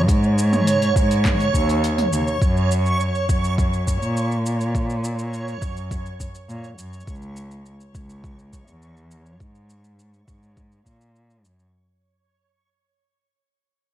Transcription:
Already playing: synth texture C#5
0.08 cello G#2, kick, open hi-hat, shaker
0.24 shaker
0.38 shaker
0.53 mid tom, shaker
0.67 open hi-hat, shaker
0.82 open hi-hat, shaker
0.96 cello G#2, kick, shaker
1.11 open hi-hat, shaker
1.25 kick, clap, mid tom, open hi-hat, shaker
1.40 open hi-hat, shaker
1.54 cello D#2, kick, shaker
1.69 open hi-hat, shaker
1.84 open hi-hat, shaker
1.98 mid tom, open hi-hat
2.12 cello D#2, shaker
2.28 shaker
2.42 cello F#2, kick, shaker
2.57 shaker
2.71 shaker
2.86 shaker
3.00 shaker
3.15 shaker
3.29 cello F#2, kick, shaker
3.44 shaker
3.58 kick, shaker
3.73 shaker
3.87 kick, shaker
4.02 cello A#2, shaker
4.17 shaker
4.32 shaker
4.46 shaker
4.61 shaker
4.75 kick, shaker
4.90 shaker
5.04 shaker
5.19 shaker
5.34 shaker
5.48 shaker
5.62 cello F#2, kick, shaker
5.77 shaker
5.91 kick, shaker
6.06 shaker
6.20 kick, shaker
6.35 shaker
6.49 cello A#2, shaker
6.64 shaker
6.78 cello F#2, shaker
6.93 shaker
7.00 shaker
7.07 cello C#2, kick, shaker
7.15 shaker
7.22 shaker
7.36 shaker
7.51 shaker
7.66 shaker
7.80 shaker
7.95 cello C#2, kick, shaker
8.10 shaker
8.24 kick, shaker
8.39 shaker
8.53 kick, shaker
8.67 cello E2, shaker
8.82 shaker
8.97 shaker
9.11 shaker
9.26 shaker
9.40 cello G#2, kick, shaker
9.55 shaker
9.70 shaker
9.84 shaker
9.99 shaker
10.14 shaker
10.28 cello G#2, kick, shaker
10.43 shaker
10.57 kick, shaker
10.72 shaker
10.86 cello A#2, kick, shaker
11.01 shaker
11.16 shaker
11.30 shaker
11.44 cello F#2, shaker
11.59 shaker

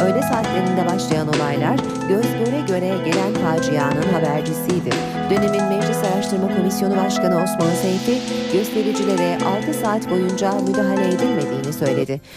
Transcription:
Already playing: 808-style bass A2, synth keys E3 G#3 B3 G#4 B4, tine electric piano B3
0.00 tine electric piano E5
0.22 808-style bass E2, tine electric piano G#5, closed hi-hat
0.27 closed hi-hat
0.33 808-style bass A1, kick, closed hi-hat
0.39 synth keys C3, closed hi-hat
0.43 808-style bass A1, synth keys A3 B3 E4 B4, tine electric piano B3, kick, closed hi-hat
0.67 closed hi-hat
0.76 synth keys C3 A3 B3 E4 B4
0.89 closed hi-hat
1.11 808-style bass A1, kick, closed hi-hat
1.33 tine electric piano B4, snare, closed hi-hat
1.45 808-style bass C3
1.53 synth keys C3 A3 B3 E4 B4, tine electric piano C4
1.78 808-style bass A1, tine electric piano A4, kick, closed hi-hat
1.84 closed hi-hat
1.90 closed hi-hat
1.95 closed hi-hat
2.01 tine electric piano A5, closed hi-hat
2.21 synth keys C3 A3 B3 E4 B4, tine electric piano B3, closed hi-hat
2.46 closed hi-hat
2.55 synth keys C3 A3 B3 E4 B4
2.68 closed hi-hat
2.88 synth keys C3 A3 B3 E4 B4
3.13 tine electric piano B4, snare, closed hi-hat
3.34 808-style bass A1, synth keys C3 A3 B3 E4 B4, tine electric piano C4, kick, closed hi-hat
3.58 tine electric piano C5, closed hi-hat
3.80 808-style bass C3, tine electric piano A5, closed hi-hat
3.91 808-style bass A1, kick
4.00 808-style bass A1, synth keys E3 G#3 B3 G#4 B4, tine electric piano B3, kick, closed hi-hat
4.25 closed hi-hat
4.34 synth keys E3 G#3 B3 G#4 B4
4.47 closed hi-hat
4.69 808-style bass A1, kick, closed hi-hat
4.92 tine electric piano B3, snare, closed hi-hat
5.13 808-style bass E2, synth keys E3 G#3 B3 G#4 B4, tine electric piano B3
5.36 808-style bass C2, tine electric piano E5, kick, closed hi-hat
5.42 closed hi-hat
5.48 closed hi-hat
5.53 closed hi-hat
5.59 tine electric piano G#5, closed hi-hat
5.79 synth keys E3 G#3 B3 G#4 B4, tine electric piano B3, closed hi-hat
6.04 open hi-hat
6.13 synth keys E3 G#3 B3 G#4 B4
6.26 closed hi-hat
6.37 808-style bass A2
6.47 synth keys E3 G#3 B3 G#4 B4
6.54 808-style bass C2
6.71 tine electric piano B3
6.92 synth keys E3 G#3 B3 G#4 B4, tine electric piano B3
7.16 tine electric piano E5
7.38 tine electric piano G#5
7.59 synth keys C3 A3 E4 B4, tine electric piano B3, closed hi-hat, downlifter
7.83 closed hi-hat
7.92 synth keys C3 A3 E4 B4
8.05 closed hi-hat
8.27 synth keys C3 A3 E4 B4, closed hi-hat
8.50 tine electric piano B4, closed hi-hat
8.72 tine electric piano C4
8.95 tine electric piano A4, closed hi-hat
9.02 closed hi-hat
9.10 closed hi-hat
9.18 tine electric piano A5, closed hi-hat
9.38 synth keys C3 A3 E4 B4, tine electric piano B3, closed hi-hat
9.62 closed hi-hat
9.71 synth keys C3 A3 E4 B4, closed hi-hat
9.85 closed hi-hat
10.05 synth keys C3 A3 E4 B4
10.29 tine electric piano B4, closed hi-hat
10.52 tine electric piano C4, closed hi-hat
10.59 closed hi-hat
10.67 closed hi-hat
10.74 tine electric piano C5, closed hi-hat
10.95 synth keys C3 A3 E4 B4, tine electric piano A5, closed hi-hat
11.04 closed hi-hat
11.11 closed hi-hat
11.18 synth keys B2 G#3 E4 B4, tine electric piano B3, closed hi-hat
11.41 closed hi-hat
11.50 synth keys B2 G#3 E4 B4
11.64 closed hi-hat
11.84 synth keys B2 G#3 E4 B4, closed hi-hat

